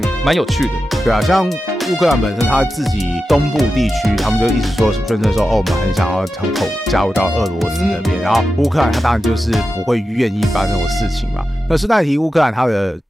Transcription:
<<
  \new Staff \with { instrumentName = "Violin section" } { \time 4/4 \key f \phrygian \tempo 4 = 101 c''16 r8 bes'8 r16 c''8 ees''16 r16 ees''16 r16 f''8. r16 | ges''16 r8 ges''8 r16 f''8 ees''16 r16 f''16 r16 ges''8. r16 | des''16 r8 bes'8 r16 c''8 des''16 r16 des''16 r16 ees''8. r16 | f''16 r8 f''8 r16 ees''8 r2 |
f''8 r4 f''4. r4 | }
  \new Staff \with { instrumentName = "Synth stab" } { \time 4/4 \key f \phrygian <aes ees' f'>4. <aes ees' f'>8 <aes ees' f'>16 r8 <aes ees' f'>16 r8 <aes ees' f'>16 r16 | <aes des' ges'>4. <aes des' ges'>8 <aes des' ges'>16 r8 <aes des' ges'>16 r8 <aes des' ges'>16 r16 | <aes des' f'>4. <aes des' f'>8 <aes des' f'>16 r8 <aes des' f'>16 r8 <aes des' f'>16 r16 | <bes ees' f'>4. <bes ees' f'>8 <bes ees' f'>16 r8 <bes ees' f'>16 r8 <bes ees' f'>16 r16 |
<aes ees' f'>16 r4 r16 <aes ees' f'>2~ <aes ees' f'>8 | }
  \new Staff \with { instrumentName = "Sub bass" } { \clef bass \time 4/4 \key f \phrygian f,,8 r16 ges,,8. f,,8 r4. aes,,16 r16 | ges,,8 r16 ges,,8 r16 aes,,16 r16 aes,,8. ges,,8. ges,,8 | f,,8 r16 ges,,8. f,,8 r4. aes,,16 r16 | ees,8 r16 ees,8 r16 f,16 r16 f,8. ees,8. ees,8 |
f,,16 r4 r16 f,,2~ f,,8 | }
  \new DrumStaff \with { instrumentName = "Drums" } \drummode { \time 4/4 <hh bd>8 hh16 bd16 hh8 <hh bd sn>8 <hh bd>8 hh8 <hh sn>8 hh8 | <hh bd>8 hh16 bd16 hh8 <hh bd>8 <hh bd>8 hh16 bd16 <hh sn>8 hh16 sn16 | <hh bd>8 hh16 bd16 hh8 <hh bd sn>8 <hh bd>8 hh8 <hh sn>8 hh8 | <hh bd>8 hh16 bd16 hh8 <hh bd>8 hh8 hh16 ss16 <hh sn>8 hh8 |
<bd sn>4 r8 <cymc bd>8 r4 r4 | }
>>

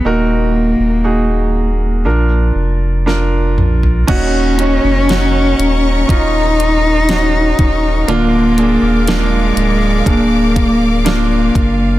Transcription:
<<
  \new Staff \with { instrumentName = "String section" } { \time 4/4 \key bes \phrygian \tempo 4 = 60 << { r1 | <ees'' bes'' des'''>1 | <d'' f'' d'''>1 | } \\ { r1 | bes'1~ | bes'1 | } >> }
  \new Staff \with { instrumentName = "Grand piano" } { \time 4/4 \key bes \phrygian <ees' ges' bes'>4 <ees' ges' aes'>4 <d' f' bes'>4 <d' f' bes'>4 | <des' ees' ges'>8 <des' ees' ges'>8 <des' ees' ges'>4 <des' ees' f'>4 <des' ees' ges'>4 | <bes d' f'>8 <bes d' aes'>8 <bes d' f'>4 <bes d' aes'>4 <bes d' f'>4 | }
  \new Staff \with { instrumentName = "Grand piano" } { \clef bass \time 4/4 \key bes \phrygian bes,4. r2 r8 | bes,4. r2 r8 | d4. r2 r8 | }
  \new Staff \with { instrumentName = "Cello" } { \time 4/4 \key bes \phrygian bes2 r2 | des'2 ees'2 | bes4 aes4 bes4 bes8. r16 | }
  \new Staff \with { instrumentName = "Sub bass" } { \clef bass \time 4/4 \key bes \phrygian ees,,8. ees,,4~ ees,,16 bes,,8 f,,4 bes,,8 | ees,,8. f,,8. ees,,8 ees,,4. ees,,8 | d,,8. ees,,8. d,,8 d,,4. ges,,8 | }
  \new DrumStaff \with { instrumentName = "Drums" } \drummode { \time 4/4 r4 r4 r4 sn8 toml16 tomfh16 | <cymc hh bd>8 hh8 <hh sn>8 hh8 <hh bd>8 hh8 <hh sn>8 <hh bd>8 | hh8 hh8 <hh sn>8 hh8 <hh bd>8 <hh bd>8 <hh sn>8 <hh bd>8 | }
>>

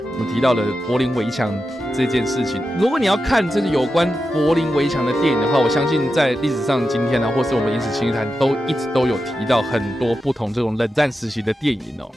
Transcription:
<<
  \new Staff \with { instrumentName = "Soprano saxophone" } { \time 4/4 \key f \major \tempo 4 = 71 c''4 d''16 f''16 e''8 f''4 g''8 f''8 | e''4 d''16 bes'16 c''8 bes'4.~ bes'16 r16 | des''4 ees''16 g''16 f''8 g''8. f''16 a''8. g''16 | }
  \new Staff \with { instrumentName = "Clarinet" } { \time 4/4 \key f \major r2 d'4 c'4 | d'8 e'8 f'4 g'4 f'8 g'8 | aes'8 bes'8 aes'8 r8 a'4 e'4 | }
  \new Staff \with { instrumentName = "Alto saxophone" } { \time 4/4 \key f \major a16 c'16 f'16 a'16 f'16 c'16 a16 c'16 f'16 a'16 f'16 c'16 a16 c'16 f'16 a'16 | f16 bes16 d'16 f'16 d'16 bes16 f16 bes16 d'16 f'16 d'16 bes16 f16 bes16 d'16 f'16 | f'2 f'4 e'4 | }
  \new Staff \with { instrumentName = "Baritone saxophone" } { \clef bass \time 4/4 \key f \major f,4 r4 c4 r4 | d4 r4 d4 r4 | des2 c2 | }
>>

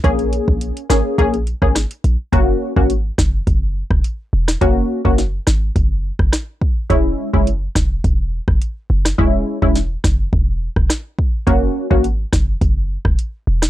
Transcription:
<<
  \new Staff \with { instrumentName = "Synth stab" } { \time 4/4 \key fis \mixolydian \tempo 4 = 105 <ais cis' gis'>4. <ais cis' gis'>8 <ais cis' gis'>16 r8 <ais cis' gis'>16 r4 | <ais cis' fis'>8. <ais cis' fis'>16 r2. | <ais cis' fis'>8. <ais cis' fis'>16 r2. | <gis cis' e'>8. <gis cis' e'>16 r2. |
<gis cis' e'>8. <gis cis' e'>16 r2. | <ais cis' fis'>8. <ais cis' fis'>16 r2. | }
  \new Staff \with { instrumentName = "808-style bass" } { \clef bass \time 4/4 \key fis \mixolydian ais,,8. ais,,8 r16 gis,,16 r16 ais,,8. gis,,8 r16 ais,,16 r16 | fis,,8 r16 gis,,8. fis,,8 fis,,8. e,,16 r8 e,,8 | fis,,8 r16 fis,,8. gis,,8 fis,,8. fis,,16 r4 | e,,8 r16 fis,,8. e,,8 e,,8. fis,,16 r8 fis,,8 |
e,,8 r16 e,,8. fis,,8 e,,8. e,,16 r4 | fis,,8 r16 gis,,8. fis,,8 fis,,8. e,,16 r8 e,,8 | }
  \new DrumStaff \with { instrumentName = "Drums" } \drummode { \time 4/4 <hh bd>16 hh16 hh16 bd16 hh16 hh16 <hh ss sn>8 <hh bd>16 hh16 hh16 <bd ss>16 <hh ss sn>16 hh16 hh8 | <hh bd>8. bd16 hh8 <bd ss sn>8 <hh bd>8. <bd ss>16 hh8. <ss sn>16 | <hh bd>8. bd16 <hh sn>8 <ss sn>8 <hh bd>8. <bd ss>16 <hh ss sn>8 bd8 | <hh bd>8. bd16 hh8 <bd ss sn>8 <hh bd>8. <bd ss>16 hh8. <ss sn>16 |
bd8. bd16 sn8 <bd ss sn>8 bd8. <bd ss>16 <ss sn>8 bd8 | <hh bd>8. bd16 hh8 <bd ss sn>8 <hh bd>8. <bd ss>16 hh8. <ss sn>16 | }
>>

